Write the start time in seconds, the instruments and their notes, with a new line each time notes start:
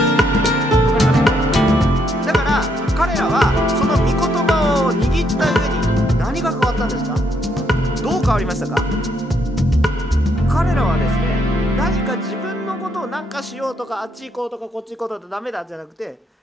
Already playing: tine electric piano D3 A#3 C4 A5, analog synth pad F3 A#3 C4 D4 A5, nylon-string guitar A#4
0.07 shaker
0.19 kick, cross-stick, shaker
0.34 high conga, shaker
0.44 nylon-string guitar A#4, open hi-hat, shaker
0.61 shaker
0.71 upright bass A#1, nylon-string guitar A4, kick, shaker
0.88 shaker
0.98 upright bass F1, tine electric piano D3 A#3 C4, open hi-hat, high conga, shaker
1.02 tine electric piano A4
1.13 upright bass D2, tine electric piano D3 A#3 C4, low conga, shaker
1.17 tine electric piano A4
1.27 kick, cross-stick, shaker
1.42 shaker
1.52 upright bass D2, tine electric piano F3 A3 E4 G4, open hi-hat, shaker
1.68 high conga, shaker
1.80 upright bass F1, analog synth pad F3 A3 C4 E4 G4, kick, shaker
1.96 shaker
2.08 shaker
2.23 shaker
2.34 kick, cross-stick, shaker
2.49 high conga, shaker
2.62 shaker
2.77 shaker
2.88 kick, shaker
3.04 shaker
3.13 tine electric piano F3 A3 E4, high conga, shaker
3.17 tine electric piano G4
3.29 low conga, shaker
3.41 upright bass C2, kick, cross-stick, shaker
3.54 tine electric piano F3 A3 E4 G4, shaker
3.69 shaker
3.83 high conga, shaker
3.90 tine electric piano F3 A3
3.95 upright bass F1, tine electric piano E4 G4, kick, shaker
4.10 shaker
4.22 shaker
4.37 shaker
4.49 kick, cross-stick, shaker
4.62 high conga, shaker
4.76 shaker
4.90 shaker
5.02 upright bass F1, kick, shaker
5.17 shaker
5.29 high conga, shaker
5.39 tine electric piano F3 A3
5.44 tine electric piano E4 C5, low conga, shaker
5.56 kick, cross-stick, shaker
5.71 shaker
5.83 upright bass A1, shaker
5.97 high conga, shaker
6.08 upright bass A#1, analog synth pad D3 A3 A#3 F4, kick, shaker
6.24 shaker
6.36 shaker
6.50 shaker
6.62 kick, cross-stick, shaker
6.77 high conga, shaker
6.90 shaker
7.04 shaker
7.16 kick, shaker
7.31 shaker
7.43 high conga, shaker
7.57 low conga, shaker
7.69 upright bass F1, kick, cross-stick, shaker
7.84 shaker
7.97 shaker
8.11 high conga, shaker
8.23 upright bass A#1, kick, shaker
8.38 shaker
8.50 shaker
8.65 shaker
8.77 kick, cross-stick, shaker
8.91 high conga, shaker
9.04 shaker
9.19 shaker
9.30 upright bass A#1, kick, shaker
9.45 shaker
9.57 upright bass F1, high conga, shaker
9.72 upright bass D2, low conga, shaker
9.84 kick, cross-stick, shaker
9.99 shaker
10.11 upright bass D2, shaker
10.26 high conga, shaker
10.38 upright bass F1, analog synth pad G3 A3 C4 E4 F4